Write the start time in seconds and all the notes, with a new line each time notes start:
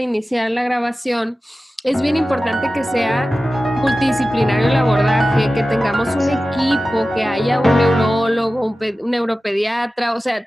1.94 F#2
2.08 C#4
2.19 F#5
2.30 C#5
2.42 A#5
2.53 F#6
2.64 A#5
2.76 C#5
2.87 F#5
2.98 C#4
3.09 C#3
3.20 C#4
3.31 B1
3.44 D#4
3.54 G#5
3.65 D#5
3.76 G#5
3.87 G#6
3.97 G#5
4.08 D#5
4.20 G#5
4.30 D#4
4.41 B2
4.51 D#4
4.63 C2
4.75 D#4
4.85 F#5
4.96 D#5
5.08 G#5
5.20 F#6
5.32 C#2
5.45 C#4
5.57 F5
5.69 C#5
5.81 B5
5.94 F6
6.07 F#2
6.19 C#4
6.31 F#5
6.45 C#5
6.59 A#5
6.71 F#6
6.85 A#5
6.98 C#5
7.11 F#5
7.25 C#4
7.39 C#3
7.52 C#4
7.65 F#2 C#3 A#3 C#4 F#4 A#4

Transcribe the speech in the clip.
iniciar la grabación. Es bien importante que sea multidisciplinario el abordaje, que tengamos un equipo, que haya un neurólogo, un, un neuropediatra, o sea,